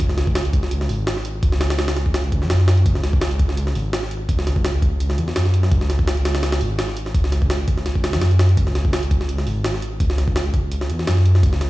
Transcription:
0.00 detuned saw bass C#2
0.09 snare
0.18 snare, closed hi-hat
0.27 kick
0.35 snare, closed hi-hat
0.45 closed hi-hat
0.53 kick, closed hi-hat
0.63 snare
0.71 closed hi-hat
0.81 snare
0.89 detuned saw bass G#1, open hi-hat
1.07 snare, closed hi-hat
1.17 snare
1.25 closed hi-hat
1.43 detuned saw bass C#2, kick, closed hi-hat
1.52 snare
1.61 snare, closed hi-hat
1.70 snare, closed hi-hat
1.79 snare, closed hi-hat
1.88 snare, closed hi-hat
1.97 snare, closed hi-hat
2.06 kick
2.14 snare, closed hi-hat
2.24 closed hi-hat
2.32 detuned saw bass C#2, kick, closed hi-hat
2.42 detuned saw bass F#2, snare
2.50 snare, closed hi-hat
2.60 snare
2.68 snare, closed hi-hat
2.77 closed hi-hat
2.86 detuned saw bass C#2, kick, closed hi-hat
2.95 snare
3.04 snare, closed hi-hat
3.13 kick
3.21 snare, closed hi-hat
3.31 closed hi-hat
3.39 kick, closed hi-hat
3.49 snare
3.57 closed hi-hat
3.67 snare
3.75 detuned saw bass G#1, open hi-hat
3.93 snare, closed hi-hat
4.03 snare
4.11 closed hi-hat
4.29 detuned saw bass C#2, kick, closed hi-hat
4.39 snare
4.47 snare, closed hi-hat
4.56 kick
4.65 snare, closed hi-hat
4.82 kick, closed hi-hat
5.00 closed hi-hat
5.10 snare
5.18 detuned saw bass E2, closed hi-hat
5.28 snare
5.36 detuned saw bass F#2, snare, closed hi-hat
5.45 snare
5.54 closed hi-hat
5.63 snare
5.71 detuned saw bass C#2, kick, closed hi-hat
5.81 snare
5.90 snare, closed hi-hat
5.99 kick
6.08 snare, closed hi-hat
6.17 closed hi-hat
6.25 snare, closed hi-hat
6.35 snare, closed hi-hat
6.43 snare, closed hi-hat
6.52 snare, closed hi-hat
6.61 detuned saw bass G#1, open hi-hat
6.79 snare, closed hi-hat
6.88 snare
6.97 closed hi-hat
7.06 snare
7.14 detuned saw bass C#2, kick, closed hi-hat
7.24 snare
7.32 snare, closed hi-hat
7.42 kick
7.50 snare, closed hi-hat
7.68 kick, closed hi-hat
7.78 snare
7.86 snare, closed hi-hat
7.95 kick
8.04 detuned saw bass C#2, snare, closed hi-hat
8.13 detuned saw bass F#2, snare, closed hi-hat
8.21 snare, closed hi-hat
8.31 closed hi-hat
8.39 snare, closed hi-hat
8.49 closed hi-hat
8.57 detuned saw bass C#2, kick, closed hi-hat
8.67 snare
8.75 snare, closed hi-hat
8.85 kick
8.93 snare, closed hi-hat
9.03 closed hi-hat
9.11 kick, closed hi-hat
9.21 snare
9.29 closed hi-hat
9.38 snare
9.47 detuned saw bass G#1, open hi-hat
9.64 snare, closed hi-hat
9.74 snare
9.82 closed hi-hat
10.00 detuned saw bass C#2, kick, closed hi-hat
10.10 snare
10.18 snare, closed hi-hat
10.28 kick
10.36 snare, closed hi-hat
10.54 kick, closed hi-hat
10.72 closed hi-hat
10.81 snare
10.90 detuned saw bass E2, closed hi-hat
10.99 snare
11.07 detuned saw bass F#2, snare, closed hi-hat
11.17 snare
11.25 closed hi-hat
11.35 snare
11.43 detuned saw bass C#2, kick, closed hi-hat
11.53 snare
11.61 snare, closed hi-hat

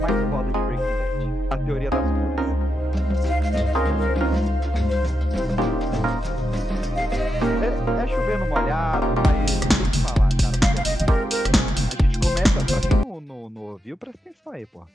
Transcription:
Already playing: wobble bass F1, ambient pad D#4 G#4 G5, string machine D#4 C5
0.00 flute D#5
0.09 synth stab G#3 C4 D#4 F4 G4, flute A#4
0.54 synth stab G#3 C4 D#4 F4 G#4
0.77 flute C5
1.92 wobble bass C#2, synth stab C4 C#4 D#4 F4 G#4
2.17 ambient pad F5
2.27 ambient pad C5
2.38 synth stab C4 C#4 D#4 F4 A#4
3.29 flute F5
3.44 flute F5
3.52 flute D#5
3.66 flute D#5
3.75 synth stab C4 C#4 D#4 F4 G#4, flute A#4
3.98 flute A#4
4.21 synth stab C4 C#4 D#4 F4 A#4
4.89 flute C5
5.35 wobble bass D#1, flute C5
5.50 flute C5, ambient pad D#5
5.58 synth stab A#3 C#4 D#4 F4 G4
5.68 ambient pad G4
6.04 synth stab A#3 C#4 D#4 F4 A#4
6.96 flute F5
7.10 flute F5
7.19 flute D#5
7.33 flute D#5
7.41 synth stab A#3 C#4 D#4 F4 G4, flute A#4
7.87 synth stab A#3 C#4 D#4 F4 A#4
8.10 flute C5
8.56 synth stab A#3 C#4 D#4 F4 A#4
8.93 synth stab A#3 C#4 D#4 F4 G4
9.02 synth stab A#3 C#4 D#4 F4 G4
9.16 synth stab A#3 C#4 D#4 F4 G4
9.25 synth stab G#3 C4 D#4 F4 G4, string machine F4 G5, kick, impact
9.48 open hi-hat
9.62 wobble bass F1, cross-stick, closed hi-hat
9.70 synth stab G#3 C4 D#4 F4 G#4, kick, snare
9.85 closed hi-hat
9.93 wobble bass F1, open hi-hat
10.08 closed hi-hat
10.16 wobble bass F1, kick
10.31 closed hi-hat
10.39 kick, open hi-hat
10.54 cross-stick, closed hi-hat
10.62 flute F5, kick, snare
10.77 flute F5, closed hi-hat
10.85 wobble bass F1, flute D#5, open hi-hat
11.00 wobble bass F1, flute D#5, closed hi-hat
11.08 synth stab G#3 C4 D#4 F4 G4, flute A#4, kick
11.31 flute A#4, open hi-hat
11.45 wobble bass F1, cross-stick, closed hi-hat
11.54 synth stab G#3 C4 D#4 F4 G#4, kick, snare
11.68 closed hi-hat
11.77 wobble bass F1, open hi-hat
11.91 closed hi-hat
12.00 wobble bass F1, kick
12.14 closed hi-hat
12.22 flute C5, kick, open hi-hat
12.37 cross-stick, closed hi-hat
12.45 kick, snare
12.60 closed hi-hat
12.68 wobble bass F1, flute C5, open hi-hat
12.83 wobble bass F1, flute C5, closed hi-hat
12.91 synth stab G#3 C4 D#4 F4 G4, kick

